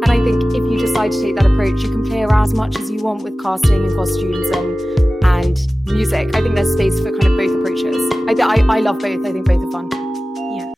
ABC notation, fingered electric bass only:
X:1
M:4/4
L:1/16
Q:"Swing 16ths" 1/4=67
K:Cdor
V:1 name="Fingered electric bass" clef=bass
B,,,6 _A,,,4 A,,,2 z4 | G,,,6- G,,, B,,, C,,2 C,,2 F,,,2 A,,, z | z16 |]